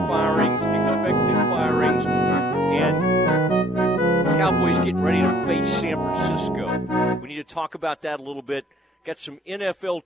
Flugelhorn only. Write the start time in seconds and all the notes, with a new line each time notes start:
0.11 D#4
0.37 G#4
0.60 E4
1.08 G#4
1.56 F#4
2.03 F#4
2.53 A#4
2.77 B4
3.01 C#5
3.28 B4
3.50 D#5
3.76 D#5
3.97 B4
4.24 B4
4.46 G#4
4.95 F#4
5.44 C#4
5.81 E4
5.91 D#4
6.88 F#4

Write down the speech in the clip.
firings, expected firings, and Cowboys getting ready to face San Francisco. We need to talk about that a little bit. Got some NFL